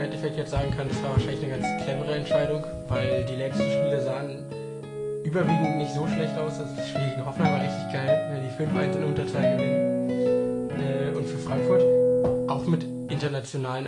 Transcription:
0.00 0.85 D#3 soft
0.00 0.86 G#3 soft
0.00 0.90 D#4 soft
0.00 0.59 C5 medium
0.63 0.95 G#4 medium
0.87 1.54 D#3 soft
0.87 1.56 G#3 soft
0.93 1.60 D#4 soft
0.93 1.61 G#4 medium
1.55 3.51 E3 soft
1.55 3.52 G#3 soft
1.61 3.53 C#4 soft
1.61 1.80 F#5 medium
1.81 2.29 E5 medium
2.31 2.93 D#5 medium
2.95 3.11 C#5 medium
3.12 3.58 D#5 medium
3.50 5.39 C#3 soft
3.50 5.42 G#3 soft
3.58 5.44 E4 soft
3.58 4.49 C#5 medium
4.51 4.82 A4 medium
4.83 5.14 G#4 medium
5.40 6.02 C#3 medium
5.40 6.05 G#3 soft
5.46 6.08 C#4 soft
5.46 5.64 G#5 medium
5.64 6.11 F#5 medium
6.03 7.35 C#3 medium
6.03 7.35 G#3 soft
6.09 7.38 C#4 soft
6.09 6.75 E5 medium
6.78 6.95 D#5 medium
6.95 7.42 E5 medium
7.35 8.65 A2 medium
7.35 8.68 F#3 soft
7.42 8.71 C#4 soft
7.42 7.60 F#5 medium
7.61 8.07 E5 medium
8.08 8.73 D#5 medium
8.66 9.36 A2 medium
8.66 9.33 F#3 soft
8.73 9.39 C#4 soft
8.73 9.40 F#4 medium
9.33 10.69 B2 medium
9.33 10.72 F#3 soft
9.40 10.74 B3 soft
9.40 9.58 D#5 medium
9.59 10.07 C#5 medium
10.09 10.26 B4 medium
10.26 10.78 A4 medium
10.70 11.48 C#3 soft
10.70 11.51 E3 soft
10.75 11.54 B3 soft
10.75 11.55 G#4 medium
11.49 13.08 B2 soft
11.49 13.11 E3 soft
11.55 13.13 B3 soft
11.55 13.14 B4 medium
13.09 13.28 B2 soft
13.09 13.28 D#3 soft
13.15 13.28 B3 soft

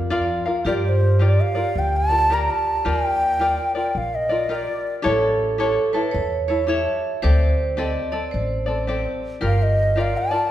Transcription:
0.00 0.38 F2 medium
0.00 0.10 F4 medium
0.00 0.41 F4 medium
0.00 0.10 A#4 medium
0.00 0.11 A#4 medium
0.00 0.11 F5 medium
0.10 0.45 F4 medium
0.10 0.45 A#4 medium
0.10 0.45 D5 medium
0.10 0.44 F5 medium
0.46 0.65 F4 soft
0.46 0.65 A#4 soft
0.46 0.65 F5 medium
0.65 1.36 G2 medium
0.65 1.20 F4 medium
0.65 2.91 G4 medium
0.65 1.19 G4 medium
0.65 1.20 A#4 medium
0.65 1.21 D5 medium
0.65 0.73 D5 medium
0.85 1.25 C5 medium
0.85 0.90 D5 medium
1.19 1.55 F4 medium
1.19 1.54 G4 medium
1.19 1.54 A#4 medium
1.19 1.53 D5 medium
1.24 1.44 D5 medium
1.42 1.80 F5 loud
1.55 2.11 F4 soft
1.55 2.10 A#4 soft
1.55 2.09 D5 medium
1.76 2.47 D2 medium
1.76 1.98 G5 medium
1.97 2.35 A5 loud
2.09 2.29 F4 soft
2.09 2.30 A#4 medium
2.09 2.29 D5 soft
2.30 2.84 F4 medium
2.30 2.84 G4 medium
2.30 2.85 A#4 medium
2.30 2.85 D5 medium
2.30 2.52 A#5 loud
2.50 2.90 A5 medium
2.85 3.57 D#2 medium
2.85 3.39 F4 medium
2.85 3.39 G4 medium
2.85 3.40 A#4 medium
2.85 5.11 A#4 medium
2.85 3.40 D5 medium
2.89 3.76 G5 loud
3.39 3.74 F4 medium
3.39 3.74 G4 medium
3.39 3.75 A#4 medium
3.39 3.74 D5 medium
3.75 4.30 F4 soft
3.75 4.30 A#4 soft
3.75 4.28 D5 medium
3.75 3.99 G5 medium
3.95 4.66 A#1 medium
3.95 4.16 F5 medium
4.15 4.52 D#5 medium
4.29 4.48 F4 soft
4.29 4.49 A#4 soft
4.29 4.49 D5 medium
4.49 5.02 F4 medium
4.49 5.02 G4 medium
4.49 5.03 A#4 medium
4.49 5.03 D5 medium
4.49 4.56 D#5 medium
4.55 4.95 D5 medium
5.02 5.76 A1 medium
5.02 5.58 E4 medium
5.02 5.58 G4 medium
5.02 5.58 A4 medium
5.02 5.59 A4 medium
5.02 5.59 C#5 medium
5.58 5.94 E4 medium
5.58 5.93 G4 medium
5.58 5.95 A4 medium
5.58 5.93 A4 medium
5.58 5.92 C#5 medium
5.93 6.49 E4 soft
5.93 6.49 A4 medium
5.93 6.14 B4 medium
5.93 6.47 C#5 medium
6.11 6.85 E2 medium
6.11 6.47 C#5 medium
6.48 6.66 E4 medium
6.48 6.67 A4 medium
6.48 6.68 C#5 medium
6.48 6.67 C#5 medium
6.67 7.23 E4 medium
6.67 7.22 G4 medium
6.67 7.23 A4 medium
6.67 7.22 C#5 medium
6.67 7.25 E5 loud
7.22 7.95 D2 medium
7.22 7.77 C4 medium
7.22 7.76 G4 medium
7.22 7.77 A4 medium
7.22 7.79 C5 loud
7.22 7.78 D5 medium
7.77 8.12 C4 medium
7.77 8.12 G4 medium
7.77 8.12 A4 medium
7.77 8.11 D5 medium
7.77 8.14 D#5 medium
8.12 8.67 C4 soft
8.12 8.66 A4 medium
8.12 8.66 D5 medium
8.12 8.33 D5 medium
8.31 9.05 A1 medium
8.31 9.18 C5 medium
8.66 8.87 C4 soft
8.66 8.87 A4 soft
8.66 8.87 D5 medium
8.87 9.41 C4 medium
8.87 9.40 G4 medium
8.87 9.41 A4 medium
8.87 9.97 D5 medium
9.41 10.13 G1 medium
9.41 9.96 F4 medium
9.41 9.95 G4 medium
9.41 10.50 A#4 medium
9.41 9.97 A#4 medium
9.46 9.64 F5 medium
9.63 10.02 D#5 medium
9.96 10.32 F4 medium
9.96 10.31 G4 medium
9.96 10.31 A#4 medium
9.96 10.30 D5 medium
10.01 10.19 F5 medium
10.18 10.50 A5 medium
10.31 10.50 F4 soft
10.31 10.50 A#4 soft
10.31 10.50 D5 medium

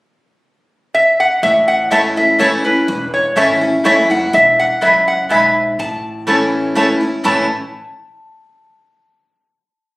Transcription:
0.94 1.20 E5 medium
1.20 1.41 F#5 medium
1.43 2.48 A1 loud
1.43 2.35 A2 medium
1.43 1.69 E5 medium
1.68 1.91 F#5 medium
1.91 2.15 E3 medium
1.91 2.00 A3 medium
1.91 2.16 A3 medium
1.91 2.16 C#4 medium
1.91 2.00 E4 medium
1.91 2.15 E4 loud
1.91 2.01 C#5 loud
1.91 1.98 E5 medium
1.91 2.01 A5 loud
2.16 2.39 C#4 soft
2.16 2.39 E4 medium
2.16 2.38 E5 medium
2.39 2.64 E3 medium
2.39 2.48 A3 medium
2.39 2.64 A3 medium
2.39 2.64 C#4 medium
2.39 2.49 E4 loud
2.39 2.63 E4 loud
2.39 2.64 C#5 medium
2.39 2.49 C#5 medium
2.39 2.49 A5 loud
2.64 2.88 C#4 medium
2.64 2.87 E4 medium
2.64 3.10 B4 medium
2.88 3.24 E1 medium
2.88 3.81 E2 medium
3.14 3.37 C#5 medium
3.36 3.78 G#1 medium
3.36 3.61 E3 medium
3.36 3.46 A3 medium
3.36 3.61 A3 medium
3.36 3.61 C#4 medium
3.36 3.46 E4 loud
3.36 3.60 E4 medium
3.36 3.46 C#5 loud
3.36 3.84 E5 medium
3.36 3.46 A5 medium
3.61 3.85 C#4 medium
3.61 3.84 E4 medium
3.84 4.27 F#1 medium
3.84 4.09 E3 medium
3.84 3.94 A3 medium
3.84 4.09 A3 medium
3.84 4.10 C#4 medium
3.84 3.94 E4 medium
3.84 4.09 E4 loud
3.84 3.94 C#5 medium
3.84 4.09 E5 medium
3.84 3.95 A5 medium
4.10 4.33 C#4 soft
4.10 4.32 E4 medium
4.10 4.32 F#5 loud
4.33 4.69 E1 loud
4.33 4.82 E2 medium
4.33 4.60 E5 loud
4.59 4.81 F#5 loud
4.81 5.23 C#2 medium
4.81 5.28 F#2 medium
4.81 4.91 B3 medium
4.81 4.91 E4 loud
4.81 4.91 B4 medium
4.81 5.08 E5 medium
4.81 4.92 G#5 medium
5.08 5.31 F#5 medium
5.29 5.72 B1 medium
5.29 5.77 G#2 medium
5.29 5.39 B3 medium
5.29 5.40 E4 medium
5.29 5.40 B4 medium
5.29 5.76 E5 loud
5.29 5.40 G#5 loud
5.79 6.85 A1 loud
5.79 6.72 A2 medium
5.79 6.72 A5 loud
6.27 6.73 E3 medium
6.27 6.37 A3 medium
6.27 6.74 A3 medium
6.27 6.74 C#4 medium
6.27 6.37 E4 medium
6.27 6.74 E4 medium
6.27 6.37 C#5 loud
6.27 6.37 A5 medium
6.75 7.00 E3 medium
6.75 6.85 A3 medium
6.75 7.00 A3 medium
6.75 7.01 C#4 medium
6.75 6.85 E4 medium
6.75 6.99 E4 medium
6.75 6.86 C#5 medium
6.75 6.86 A5 medium
7.01 7.24 C#4 soft
7.01 7.23 E4 medium
7.24 7.48 A1 loud
7.24 7.45 A2 medium
7.24 7.45 E3 medium
7.24 7.44 A3 medium
7.24 7.45 A3 loud
7.24 7.45 C#4 medium
7.24 7.45 E4 medium
7.24 7.45 C#5 medium
7.24 7.48 A5 medium
7.24 7.46 A5 loud

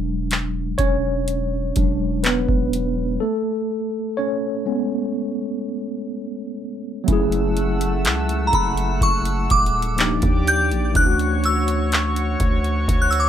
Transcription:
0.00 0.75 E1 loud
0.00 1.76 F#3 medium
0.00 1.76 G#3 soft
0.00 1.76 D4 medium
0.31 clap loud
0.31 closed hi-hat medium
0.78 1.72 E1 loud
0.78 2.21 C#4 medium
0.78 2.28 C#5 loud
0.78 kick medium
0.78 closed hi-hat medium
1.28 closed hi-hat medium
1.76 2.46 E1 loud
1.76 2.20 F#3 soft
1.76 2.20 G#3 soft
1.76 2.21 D4 medium
1.76 kick medium
1.76 closed hi-hat medium
2.23 3.18 B3 medium
2.23 3.24 B4 medium
2.23 clap loud
2.23 closed hi-hat medium
2.49 3.18 E1 medium
2.49 kick medium
2.73 closed hi-hat medium
3.20 4.14 A3 medium
3.20 4.13 A4 medium
4.17 4.66 C#4 medium
4.17 6.55 C#5 medium
4.66 7.04 G#3 medium
4.66 7.04 B3 soft
4.66 7.04 C#4 medium
7.04 9.92 F#3 medium
7.04 9.93 A3 medium
7.04 closed hi-hat medium
7.08 8.06 F#1 loud
7.08 9.96 A3 medium
7.08 9.95 C#4 medium
7.08 9.96 E4 medium
7.08 9.96 F#5 medium
7.08 9.96 E6 medium
7.08 kick loud
7.13 9.97 G#4 medium
7.32 closed hi-hat soft
7.57 closed hi-hat medium
7.81 closed hi-hat medium
8.05 8.51 C#2 loud
8.05 clap loud
8.05 closed hi-hat medium
8.29 closed hi-hat medium
8.47 8.54 A#5 medium
8.53 9.00 F#1 loud
8.53 8.99 B5 medium
8.53 kick medium
8.53 closed hi-hat medium
8.77 closed hi-hat soft
9.01 9.48 F#1 loud
9.01 9.47 C#6 medium
9.01 kick loud
9.01 closed hi-hat medium
9.25 closed hi-hat medium
9.50 10.20 D#1 loud
9.50 10.43 D6 loud
9.50 kick medium
9.50 closed hi-hat medium
9.66 closed hi-hat medium
9.82 closed hi-hat medium
9.96 10.94 F3 medium
9.96 10.95 A#3 medium
9.96 10.95 D4 medium
9.96 10.96 D#4 medium
9.96 10.94 G4 medium
9.96 10.94 D5 medium
9.96 10.94 D6 medium
9.96 clap loud
9.96 closed hi-hat medium
10.01 10.96 G4 medium
10.22 10.73 D#2 loud
10.22 kick loud
10.22 closed hi-hat medium
10.47 10.62 G6 loud
10.47 closed hi-hat medium
10.71 10.94 A#1 loud
10.71 closed hi-hat medium
10.91 13.28 E3 medium
10.91 13.28 A3 medium
10.95 12.36 D2 loud
10.95 13.28 C#4 medium
10.95 13.28 D4 medium
10.95 13.28 F#4 medium
10.95 13.28 C#5 medium
10.95 13.28 C#6 medium
10.95 11.41 F#6 loud
10.95 kick loud
10.95 closed hi-hat medium
11.00 11.04 E4 medium
11.06 13.28 F#4 medium
11.19 closed hi-hat soft
11.44 12.98 E6 medium
11.44 closed hi-hat medium
11.68 closed hi-hat medium
11.92 clap loud
11.92 closed hi-hat medium
12.16 closed hi-hat medium
12.40 12.87 D2 loud
12.40 kick medium
12.40 closed hi-hat medium
12.64 closed hi-hat soft
12.88 13.28 D2 loud
12.88 kick medium
12.88 closed hi-hat medium
13.02 13.10 F#6 medium
13.11 13.19 E6 medium
13.11 closed hi-hat medium
13.20 13.28 D6 medium

